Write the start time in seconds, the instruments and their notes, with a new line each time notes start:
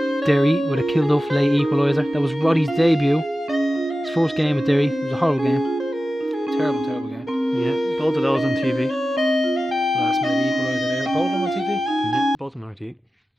Already playing: marimba C#4, soprano saxophone C5
0.22 soprano saxophone C#5
0.50 marimba C#4
0.75 marimba F4, soprano saxophone A#4
1.02 soprano saxophone G#4
1.30 marimba G#4, soprano saxophone C5
1.58 marimba D#4, soprano saxophone A#4
1.87 marimba C#4
2.41 marimba C#4
2.68 marimba F4, soprano saxophone F5
3.21 marimba G#4
3.48 marimba C#4, soprano saxophone D#5
3.75 marimba F4
3.90 soprano saxophone F5
4.05 soprano saxophone D#5
4.30 marimba D#4
4.45 soprano saxophone C5
4.57 marimba C#4
4.84 marimba C4
5.38 marimba C#4, soprano saxophone G#4
5.65 marimba F4
5.80 soprano saxophone C5
5.93 soprano saxophone A#4
6.21 marimba D#4
6.34 soprano saxophone G#4
6.47 marimba C#4, soprano saxophone G#4
6.74 marimba C4
7.27 marimba C4, soprano saxophone A#4
7.55 marimba F4
8.09 marimba D#4
8.36 marimba C#4, soprano saxophone D#5
8.63 marimba C4, soprano saxophone C5
8.90 soprano saxophone C#5
9.17 marimba C4, soprano saxophone D#5
9.44 marimba F4
9.56 soprano saxophone F5
9.71 soprano saxophone G5
9.98 marimba D#4
10.23 marimba C#4, soprano saxophone D#5
10.52 marimba C4
11.06 marimba C#4, soprano saxophone G5
11.33 marimba F4
11.46 soprano saxophone F5
11.59 soprano saxophone G5
11.86 marimba D#4, soprano saxophone G#5
12.13 marimba C#4, soprano saxophone G#5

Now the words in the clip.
Derry with a Kilduff late equaliser. That was Roddy's debut. His first game at Derry. It was a horrible game. Terrible, terrible game. yeah, both of those on TV. Last minute equaliser there. Both of them on TV. Yeah, both on RTÉ.